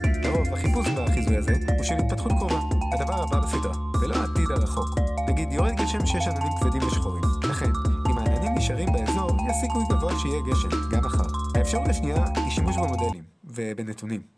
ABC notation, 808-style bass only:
X:1
M:4/4
L:1/16
Q:1/4=146
K:Dm
V:1 name="808-style bass" clef=bass
D,,3 F,,3 D,,2 D, D,, D,,2 D,,2 D,,2 | D,,3 A,,2 C,, D,,4 D,,6 | D,,6 D,,4 D,,2 D,,4 | D,,3 D,,3 D,,4 F,,6 |
D,,3 F,,3 D,,2 D, D,, D,,2 D,,2 D,,2 | D,,3 A,,2 C,, D,,4 D,,6 | D,,6 D,,4 D,,2 D,,4 | D,,3 D,,3 D,,4 F,,6 |]